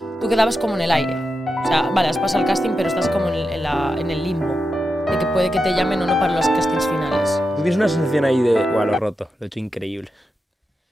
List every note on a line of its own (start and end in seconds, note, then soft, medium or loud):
0.00 0.89 G2 soft
0.00 0.21 B3 soft
0.00 0.21 E4 soft
0.00 0.22 G4 soft
0.00 0.93 E5 medium
0.21 0.78 B3 soft
0.21 0.79 E4 soft
0.21 0.79 G4 soft
0.56 0.94 D5 soft
0.93 3.00 C3 soft
0.93 1.48 E5 medium
1.47 1.58 F#5 medium
1.57 1.64 B5 soft
1.65 2.21 B3 soft
1.65 2.21 C4 soft
1.65 2.21 D4 soft
1.65 2.21 E4 soft
1.65 2.21 F#4 soft
1.65 2.14 A5 medium
2.16 2.35 G5 medium
2.33 2.90 B3 soft
2.33 2.90 C4 soft
2.33 2.91 D4 soft
2.33 2.91 E4 soft
2.33 2.91 F#4 soft
2.33 2.88 F#5 medium
2.84 3.01 E5 medium
3.02 5.05 E2 soft
3.02 4.02 D5 medium
3.72 4.27 D4 soft
3.72 4.27 E4 soft
3.72 4.28 G4 soft
4.41 4.95 D4 soft
4.41 4.95 E4 soft
4.41 4.95 G4 soft
4.73 5.05 D5 medium
5.07 7.08 D#2 medium
5.07 5.54 D#5 medium
5.57 6.10 F#5 medium
5.76 6.31 C4 soft
5.76 6.30 D#4 soft
5.76 6.31 A4 soft
6.08 6.41 G5 medium
6.41 6.98 C4 soft
6.41 6.99 D#4 soft
6.41 6.99 A4 medium
6.41 6.74 A5 medium
6.76 7.09 C5 medium
7.11 8.98 G2 medium
7.11 8.51 D5 medium
7.82 8.41 B3 soft
7.82 8.41 E4 soft
7.82 8.41 G4 soft
8.55 8.98 B3 soft
8.55 8.98 E4 soft
8.55 8.98 G4 soft
8.55 8.90 E5 medium
8.93 8.98 F#5 medium
8.93 8.98 G5 medium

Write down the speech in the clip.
tú quedabas como en el aire. O sea, vale, has pasado el casting, pero estás como en, en la, en el limbo. De que puede que te llamen o no para los castings finales. ¿Tú tienes una sensación ahí de, guau, lo he roto, lo he hecho increíble?